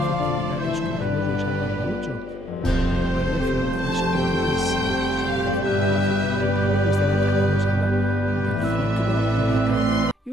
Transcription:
Already playing: grand piano D2, double bass section D2, cello section D2, harp D3 A3 D4 D5, french horn section F3, violin section A3 F4 F5, clarinet F4, viola section C5, oboe D5, flute F5
0.19 double bass section F1, cello section F2, grand piano A3 D4 D5, violin section A4, viola section D5
0.58 french horn section E3, clarinet E4, viola section C5, oboe C5, flute E5, violin section E5
0.82 harp G2
0.86 harp B3
0.91 harp F4
0.96 double bass section G1, grand piano G2, cello section G2, harp D5, flute D5
1.00 french horn section D3, violin section B3 G4 D5, clarinet D4, viola section B4, oboe B4
1.83 grand piano B3 F4 D5
2.47 harp F2
2.52 harp C4
2.57 harp G4
2.61 double bass section F1, grand piano F2, viola section G3 G4, harp A4, oboe C5, flute G6
2.65 cello section F2, french horn section G3 A4, clarinet A3, violin section C4 C5, concert bass drum, crash
2.85 violin section F4
3.04 violin section G4
3.23 violin section A4
3.39 grand piano C4 G4 A4, violin section G4
3.60 violin section F4
3.79 violin section C4 A5
3.97 violin section F4
4.14 grand piano C4 G4 A4, violin section G4 G5
4.38 violin section A4
4.54 violin section G4
4.74 violin section F4
4.89 grand piano C4 G4 A4, violin section C4
5.11 violin section F4
5.27 violin section G4 F5
5.47 harp G2, violin section A4 D5
5.52 harp D4
5.57 harp G4
5.61 double bass section G1, grand piano G2, clarinet B3, harp D5, french horn section D5, violin section E5
5.65 cello section G2, violin section B3 B4, oboe B4
5.87 violin section D4
6.05 violin section G4
6.23 violin section B4
6.40 grand piano B3 G4 B4, violin section D5
6.44 violin section G4
6.62 violin section D4
6.79 violin section B3
6.97 violin section D4
7.14 grand piano B3 G4 B4, violin section G4
7.36 violin section B4
7.54 violin section G4
7.72 violin section D4
7.89 grand piano B3 G4 B4, violin section B3
8.08 violin section D4
8.26 violin section G4
8.44 harp A2, violin section B4
8.50 harp C4
8.55 harp E3
8.59 double bass section A1, grand piano A2, cello section A2, french horn section E3, viola section E3 C4, violin section B3 E5, clarinet C4, harp A4
8.64 flute E6
8.81 violin section C4
8.99 violin section E4
9.18 violin section A4
9.37 grand piano C4 E4 A4, violin section E4
9.55 violin section C4
9.73 violin section B3 C6
9.92 violin section C4

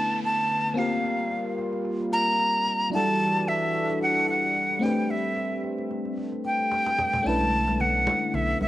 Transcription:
Already playing: analog synth pad D3 A3 B3, fm electric piano A3 C#4 D4 E4 B4, flute A5, downlifter
0.11 cajon slap
0.23 flute A5, cajon slap
0.38 cajon slap
0.50 cajon slap
0.64 cajon slap
0.74 analog synth pad G3 A#3 F4, fm electric piano A#3 C4 F4, cajon slap
0.78 fm electric piano G4 A#4, flute F5
0.92 cajon slap
1.04 cajon slap
1.19 cajon slap
1.31 cajon slap
1.58 cajon slap
1.73 cajon slap
1.85 cajon slap
2.00 cajon slap
2.12 flute A#5, cajon slap
2.27 cajon slap
2.39 cajon slap
2.54 cajon slap
2.66 cajon slap
2.81 cajon slap
2.90 analog synth pad E3 G3 D4 F#4 A4, fm electric piano F#3 D4 E4, cajon slap
2.94 fm electric piano G3 F#4 A4, flute A5
3.08 cajon slap
3.21 cajon slap
3.35 cajon slap
3.47 flute E5, cajon slap
3.75 cajon slap
3.89 cajon slap
4.01 flute F#5, cajon slap
4.16 cajon slap
4.28 flute F#5, cajon slap
4.43 cajon slap
4.56 cajon slap
4.70 cajon slap
4.79 fm electric piano A3 C4 D4, analog synth pad A3 C4, cajon slap
4.83 fm electric piano G4 B4, flute G5
4.97 cajon slap
5.10 flute E5, cajon slap
5.24 cajon slap
5.37 cajon slap
5.51 cajon slap
5.64 cajon slap
5.78 cajon slap
5.91 cajon slap
6.05 cajon slap
6.18 cajon slap
6.32 cajon slap
6.44 flute G5, cajon slap
6.59 cajon slap
6.72 cajon slap
6.86 cajon slap
6.99 cajon bass, cajon slap
7.13 cajon bass
7.22 sub bass B1, analog synth pad D3 B3, fm electric piano A3 C#4 D4, cajon slap
7.27 fm electric piano E4 B4, flute A5
7.41 high conga
7.53 cajon slap
7.67 cajon slap, high conga
7.80 flute F#5, cajon slap, low conga
8.07 cajon slap, high conga
8.22 cajon slap
8.34 sub bass B1, flute E5, cajon slap, low conga
8.48 cajon slap
8.61 sub bass B1, flute E5, cajon slap, high conga

